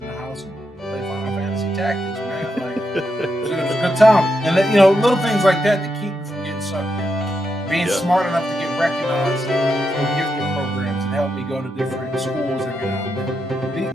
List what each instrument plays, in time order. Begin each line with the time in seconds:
Already playing: cello D2, viola A4, violin D5
0.08 violin F#4
0.32 cello D2, violin F#4
0.56 violin F#4
0.78 cello G2, viola G4, violin B4 D5
1.02 violin F#5
1.25 viola G4, violin B4 G5
1.48 violin E5
1.70 violin F#5
2.15 cello B2, viola G4, violin B4 E5
2.60 viola G4, violin B4 D5
3.05 viola F#4
3.51 cello C3, viola E4, violin A4 E5
3.96 viola E4, violin A4 A5
4.42 cello C#3, viola E4, violin A#4 G5
4.88 cello D3, viola D4, violin A4 F#5
6.29 cello G2, viola D4, violin B4 D5
6.75 viola D4, violin B4 G5
6.99 violin E5
7.21 violin F#5
7.44 violin D5
7.66 cello B2, viola D4, violin G4 E5
7.89 violin C5
8.12 viola D4, violin G4 D5
9.02 cello C3, viola E4, violin A4 C5
9.24 viola F#4, violin D5
9.47 cello C#3, viola G4, violin A#4 E5
9.70 violin G5
9.92 cello D3, viola D4, violin C5 F#5
10.39 cello G2, viola D4, violin B4 F#5
10.86 viola D4, violin B4 G5
11.78 cello C3, viola G4, violin C5 E5
11.90 cello C3, viola G4, violin C5
12.12 cello C3, viola G4, violin C5
12.24 cello C3, viola G4, violin C5
12.35 cello C3, viola G4, violin G4
12.47 cello C3, viola G4, violin C5
12.58 cello C3, viola G4, violin C5
12.70 violin F5
12.81 cello G2, viola G4, violin B4
13.04 cello G2, viola G4, violin G4
13.15 cello C3, viola G4, violin C5 E5
13.27 cello C3, viola G4, violin C5
13.50 cello C3, viola G4, violin C5
13.61 cello C3, viola G4, violin C5
13.73 cello C3, viola G4, violin G4
13.84 cello C3, viola G4, violin C5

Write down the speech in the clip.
in the house and, play Final Fantasy Tactics, man. Like it was a good time. And you know, little things like that that keep me from getting sucked in being yeah. smart enough to get recognized for gifted programs that help me go to different schools every now and then.